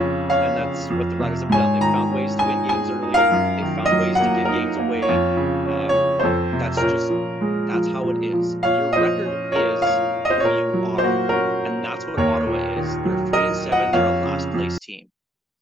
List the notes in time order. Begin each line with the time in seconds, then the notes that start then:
Already playing: F2 F4 C#5
0.00 C#3
0.28 C#4 C#5 F5
0.59 C#3
0.90 F2
1.20 C3
1.49 G#2 G#5
1.54 C#5
1.80 D#3 A#5
2.11 C#4
2.39 D#4 G#5
2.69 G#4 G#5
3.02 D#4
3.14 A#4 F5
3.31 F#2
3.62 D#3
3.85 D#5
3.92 F#3
4.15 F#5
4.20 A#3
4.45 D#4 A#4
4.79 A#3
5.02 C#5
5.08 F2 F4
5.37 C#3
5.65 C#4
5.89 C#5
5.94 C#3
6.19 F2 C5
6.24 A4
6.53 C3
6.77 A#2 A#4
6.82 C#4
7.10 F3
7.41 G#3
7.72 F3
8.03 A#2
8.33 F3
8.63 A#2 C#5 F5
8.93 F3 C5 D#5
9.26 C#4
9.52 F4 A#4 C#5
9.82 F5
9.87 C#5
10.25 D#5
10.30 C5
10.40 A#2 C#5
10.45 A#4
10.74 F#3
10.98 A#3 C5
11.04 F#4
11.29 C#4 F#4 A#4
12.17 D#2 A#4 C#5
12.46 A#2
12.76 D#3
13.05 F#3
13.33 A#4 D#5
13.72 D#5 F#5
13.93 F2 C#5 F5
14.23 C#3
14.54 F2